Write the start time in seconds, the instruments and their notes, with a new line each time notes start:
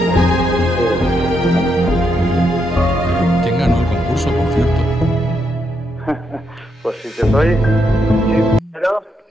Already playing: double bass section F1, cello section F2, ambient pad F4 G#4 D#5, viola section G#4, violin section A#4 A#5
0.14 double bass section F1, cello section F2, analog synth bass F2, ambient pad F4 D#5, violin section G#4 G#5, viola section C5, taiko
0.58 analog synth bass F2
1.01 analog synth bass F2, violin section G4 G5, viola section A#4, taiko
1.45 analog synth bass F3
1.86 analog synth bass F2, violin section F4 F5, viola section G#4, taiko
2.32 analog synth bass F2
2.75 analog synth bass F2, grand piano C#5 C#6, viola section D#5, taiko
3.20 analog synth bass F3, viola section A#4
3.64 double bass section E1, cello section E2, analog synth bass E2, ambient pad D4 G#4 B4, violin section F4 F5, viola section G#4, taiko, reverse cymbal
4.12 analog synth bass E2
4.34 taiko mid
4.55 analog synth bass E2, violin section E4 E5, taiko
5.01 analog synth bass E3, taiko mid
7.20 double bass section A1, cello section A2, analog synth bass A2, trombone section E3 A3, french horn section C4 E4, viola section E4, ambient pad A4 C5 E5, violin section C5 E5, taiko, impact
7.64 analog synth bass A2, grand piano G6
7.88 taiko
8.10 analog synth bass A3, taiko mid
8.32 taiko mid
8.52 analog synth bass A2, taiko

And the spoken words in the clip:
una tradición que dure muchos años. Muy bien. Eh, ¿Quién ganó el concurso, por cierto? pues si te soy sí, pero